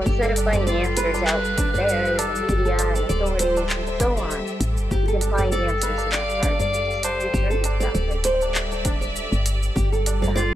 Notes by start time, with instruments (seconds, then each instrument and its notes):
Already playing: string section G3 G4 A4 D5
0.06 fm bass G1, nylon-string guitar G4, kick, shaker
0.23 nylon-string guitar A4, shaker
0.36 closed hi-hat, tabla na, tabla tin, shaker
0.52 string section B4, nylon-string guitar D5, tabla tin, tabla ge, shaker
0.60 clarinet G4
0.67 clarinet F4, nylon-string guitar D5, shaker
0.84 shaker
0.97 nylon-string guitar B4, closed hi-hat, tabla tin, shaker
1.14 string section F5, tabla na, shaker
1.26 clarinet B4, clap, shaker
1.45 shaker
1.57 nylon-string guitar D4, kick, closed hi-hat, tabla na, shaker
1.72 clarinet B4, nylon-string guitar D5, tabla tin, tabla ge, shaker
1.80 clarinet C5
1.85 clarinet B4
1.89 shaker
2.05 shaker
2.17 clarinet A4, closed hi-hat, tabla na, shaker
2.35 shaker
2.49 fm bass G1, nylon-string guitar G4, kick, shaker
2.65 nylon-string guitar A4, shaker
2.75 string section C5, closed hi-hat, tabla na, tabla tin
2.79 shaker
2.95 nylon-string guitar D5, tabla tin, shaker
3.09 fm bass D1, nylon-string guitar D5, shaker
3.26 shaker
3.39 nylon-string guitar C5, closed hi-hat, tabla tin, shaker
3.57 string section E5, tabla na, shaker
3.69 clap, shaker
3.87 tabla tin, shaker
4.00 nylon-string guitar D4, kick, closed hi-hat, tabla na, shaker
4.17 nylon-string guitar D5, tabla tin, shaker
4.31 shaker
4.47 shaker
4.60 fm bass A1, closed hi-hat, shaker
4.77 fm bass G1, shaker
4.91 fm bass G1, nylon-string guitar G4, kick, shaker
5.08 nylon-string guitar A4, shaker
5.21 closed hi-hat, tabla na, tabla tin, shaker
5.38 nylon-string guitar D5, tabla tin, tabla ge, shaker
5.51 clarinet A4, nylon-string guitar D5, shaker
5.68 shaker
5.79 nylon-string guitar B4, string section F5, closed hi-hat, tabla tin, shaker
5.98 tabla na, shaker
6.12 clarinet D5, clap, shaker
6.30 shaker
6.43 nylon-string guitar D4, kick, closed hi-hat, tabla na, shaker
6.59 nylon-string guitar D5, clarinet D5, tabla tin, tabla ge, shaker
6.74 shaker
6.91 shaker
7.03 clarinet C5, closed hi-hat, tabla na, shaker
7.20 shaker
7.34 fm bass G1, nylon-string guitar G4, kick, shaker
7.50 nylon-string guitar A4, string section D5, shaker
7.64 closed hi-hat, tabla na, tabla tin, shaker
7.80 nylon-string guitar D5, tabla tin, shaker
7.95 fm bass D1, nylon-string guitar D5, shaker
8.11 shaker
8.24 nylon-string guitar C5, closed hi-hat, tabla tin, shaker
8.41 string section E5, tabla na, shaker
8.55 clap, shaker
8.72 tabla tin, shaker
8.85 nylon-string guitar D4, kick, closed hi-hat, tabla na, shaker
9.01 nylon-string guitar D5, tabla tin, shaker
9.16 shaker
9.32 fm bass G1, shaker
9.46 closed hi-hat, shaker
9.63 shaker
9.76 fm bass G1, string section G3, nylon-string guitar G4, kick, shaker
9.92 nylon-string guitar A4, shaker
10.06 closed hi-hat, tabla na, tabla tin, shaker
10.22 nylon-string guitar D5, tabla tin, tabla ge, shaker
10.36 clarinet F4, nylon-string guitar D5, shaker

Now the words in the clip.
instead of finding answers out there in the media and authorities and so on you can find answers in the heart by just returning to that place of love. Yeah